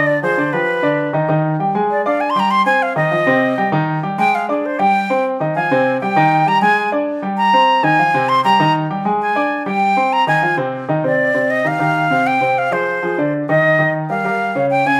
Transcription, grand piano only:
0.00 0.17 D3 medium
0.00 0.17 D4 medium
0.00 0.17 D5 medium
0.22 0.35 F3 medium
0.22 0.35 F4 medium
0.22 0.35 G#4 medium
0.38 0.50 D3 medium
0.38 0.50 D4 medium
0.38 0.50 D5 medium
0.53 0.78 F3 medium
0.53 0.78 F4 medium
0.53 0.78 G4 medium
0.82 1.08 D3 medium
0.82 1.08 D4 medium
0.82 1.08 D5 medium
1.13 1.26 D#3 medium
1.13 1.26 D#4 medium
1.13 1.26 D#5 medium
1.29 1.54 D#3 medium
1.29 1.54 D#4 medium
1.29 1.54 D#5 medium
1.59 1.72 G3 medium
1.59 1.72 G4 medium
1.59 1.72 G5 medium
1.75 2.00 G#3 medium
1.75 2.00 G#4 medium
1.75 2.00 G#5 medium
2.06 2.30 D4 medium
2.06 2.30 D5 medium
2.06 2.31 D6 medium
2.36 2.60 G3 medium
2.36 2.61 G4 medium
2.36 2.61 G5 medium
2.66 2.91 C4 medium
2.66 2.91 C5 medium
2.66 2.91 C6 medium
2.96 3.08 D#3 medium
2.96 3.09 D#4 medium
2.96 3.09 D#5 medium
3.11 3.24 F3 medium
3.11 3.24 F4 medium
3.11 3.24 F5 medium
3.26 3.51 C3 medium
3.26 3.52 C4 loud
3.26 3.52 C5 loud
3.58 3.70 G3 medium
3.58 3.70 G4 medium
3.58 3.70 G5 medium
3.72 3.97 D#3 medium
3.72 3.97 D#4 loud
3.72 3.98 D#5 medium
4.03 4.15 G3 medium
4.03 4.15 G4 medium
4.03 4.16 G5 medium
4.18 4.43 G#3 medium
4.18 4.43 G#4 medium
4.18 4.44 G#5 medium
4.49 4.74 D4 medium
4.49 4.74 D5 medium
4.49 4.74 D6 medium
4.79 5.04 G3 medium
4.79 5.04 G4 medium
4.79 5.04 G5 medium
5.10 5.35 C4 medium
5.10 5.35 C5 medium
5.10 5.35 C6 medium
5.40 5.53 D#3 medium
5.40 5.53 D#4 medium
5.40 5.53 D#5 medium
5.56 5.68 F3 medium
5.56 5.68 F4 medium
5.56 5.68 F5 medium
5.71 5.96 C3 medium
5.71 5.96 C4 loud
5.71 5.96 C5 loud
6.02 6.14 G3 medium
6.02 6.14 G4 medium
6.02 6.14 G5 medium
6.16 6.41 D#3 medium
6.16 6.41 D#4 medium
6.16 6.41 D#5 medium
6.46 6.59 G3 medium
6.46 6.59 G4 medium
6.46 6.59 G5 medium
6.62 6.87 G#3 medium
6.62 6.87 G#4 medium
6.62 6.87 G#5 medium
6.92 7.17 D4 medium
6.92 7.17 D5 medium
6.92 7.17 D6 medium
7.22 7.47 G3 medium
7.22 7.48 G4 medium
7.22 7.48 G5 medium
7.53 7.78 C4 medium
7.53 7.78 C5 medium
7.53 7.79 C6 medium
7.83 7.96 D#3 medium
7.83 7.96 D#4 medium
7.83 7.96 D#5 medium
7.99 8.11 F3 medium
7.99 8.11 F4 medium
7.99 8.12 F5 medium
8.14 8.39 C3 loud
8.14 8.39 C4 medium
8.14 8.39 C5 loud
8.45 8.57 G3 medium
8.45 8.57 G4 medium
8.45 8.57 G5 medium
8.60 8.85 D#3 medium
8.60 8.85 D#4 medium
8.60 8.85 D#5 medium
8.90 9.03 G3 medium
8.90 9.03 G4 medium
8.90 9.03 G5 medium
9.05 9.30 G#3 medium
9.05 9.30 G#4 medium
9.05 9.31 G#5 medium
9.35 9.61 D4 medium
9.35 9.61 D5 medium
9.35 9.61 D6 medium
9.66 9.91 G3 medium
9.66 9.91 G4 medium
9.66 9.91 G5 medium
9.97 10.22 C4 medium
9.97 10.22 C5 medium
9.97 10.22 C6 medium
10.27 10.40 D#3 medium
10.27 10.40 D#4 medium
10.27 10.40 D#5 medium
10.42 10.55 F3 medium
10.42 10.55 F4 medium
10.42 10.55 F5 medium
10.57 10.82 C3 medium
10.57 10.83 C4 medium
10.57 10.83 C5 loud
10.89 11.01 D#3 medium
10.89 11.01 D#4 medium
10.89 11.01 D#5 medium
11.04 11.29 C3 medium
11.04 11.29 C4 medium
11.04 11.29 C5 medium
11.34 11.59 C3 medium
11.34 11.59 C4 medium
11.34 11.59 C5 medium
11.65 11.77 D#3 medium
11.65 11.77 D#4 medium
11.65 11.77 G4 medium
11.79 12.05 D#3 medium
11.79 12.05 D#4 medium
11.79 12.05 G4 medium
12.10 12.36 C3 medium
12.10 12.35 C4 medium
12.10 12.36 C5 medium
12.41 12.66 C3 medium
12.41 12.66 C4 medium
12.41 12.66 C5 medium
12.71 12.96 F3 medium
12.71 12.97 F4 medium
12.71 12.97 G#4 medium
13.03 13.15 F3 medium
13.03 13.15 F4 medium
13.03 13.15 G#4 medium
13.18 13.43 D3 medium
13.18 13.43 D4 medium
13.18 13.43 D5 medium
13.49 13.74 D#3 medium
13.49 13.74 D#4 medium
13.49 13.74 D#5 medium
13.79 14.04 D#3 medium
13.79 14.04 D#4 medium
13.79 14.04 D#5 medium
14.09 14.22 G3 medium
14.09 14.22 G4 medium
14.09 14.22 A#4 medium
14.24 14.49 G3 medium
14.24 14.50 G4 medium
14.24 14.50 A#4 medium
14.55 14.80 C#3 medium
14.55 14.80 C#4 medium
14.55 14.81 C#5 medium
14.86 14.99 C#3 medium
14.86 14.99 C#4 medium
14.86 14.99 C#5 medium

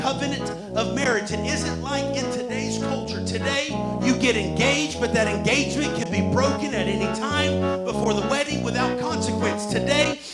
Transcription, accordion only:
0.39 0.52 E3 soft
0.39 0.52 G#3 soft
0.39 0.52 B3 medium
1.00 1.13 D#3 soft
1.00 1.13 F#3 soft
1.00 1.13 B3 medium
1.60 1.74 E3 soft
1.60 1.73 G#3 soft
1.60 1.74 B3 soft
2.20 2.34 E3 soft
2.20 2.34 G#3 soft
2.20 2.34 B3 soft
2.80 2.94 E3 soft
2.80 2.94 A3 soft
2.80 2.94 C#4 medium
3.39 3.54 E3 medium
3.39 3.54 A3 soft
3.39 3.54 C#4 medium
4.00 4.14 D#3 soft
4.00 4.14 F#3 soft
4.00 4.14 B3 medium
4.60 4.74 D#3 soft
4.60 4.74 F#3 soft
4.60 4.74 B3 medium
5.21 5.35 E3 medium
5.21 5.35 G#3 soft
5.21 5.35 B3 medium
5.82 5.96 E3 medium
5.82 5.96 G#3 soft
5.82 5.96 B3 medium
6.41 6.55 F#3 medium
6.41 6.55 A3 soft
6.41 6.56 C#4 medium
7.00 7.14 F#3 medium
7.00 7.15 A3 soft
7.00 7.15 C#4 medium
7.61 7.74 F#3 medium
7.61 7.74 A3 medium
7.61 7.75 C#4 medium
8.20 8.34 F#3 soft
8.20 8.33 A3 medium
8.20 8.34 C#4 medium
8.78 8.93 F#3 medium
8.78 8.93 B3 medium
8.78 8.93 D#4 medium
9.40 9.53 F#3 soft
9.40 9.53 B3 soft
9.40 9.53 D#4 medium
9.99 10.12 F#3 medium
9.99 10.13 B3 soft
9.99 10.13 D#4 medium

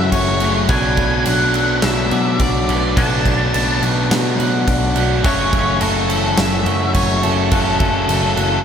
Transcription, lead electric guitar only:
0.00 0.11 E5 loud
0.12 0.52 C#5 loud
0.69 1.25 G#5 loud
1.26 1.85 F#5 medium
1.82 2.40 E5 medium
2.40 2.99 D5 medium
2.97 3.79 A5 medium
5.25 5.83 C#5 loud
5.80 6.34 A4 loud
6.38 6.94 E5 loud
6.95 7.21 C#5 loud
7.23 8.65 A4 medium

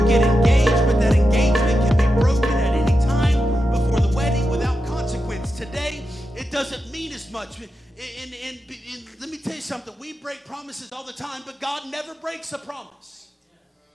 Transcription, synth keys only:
0.00 0.29 C#4 medium
0.00 1.47 G#4 medium
0.53 2.20 C5 medium
0.59 2.23 D#5 medium
2.17 3.06 A#4 medium
2.74 3.07 D#4 medium
4.54 6.21 F4 medium
4.59 6.23 G#4 soft
5.73 7.42 F#4 medium
6.52 8.18 C4 medium
6.57 8.21 D#4 soft
6.62 8.24 F4 medium
8.60 10.12 D#4 medium

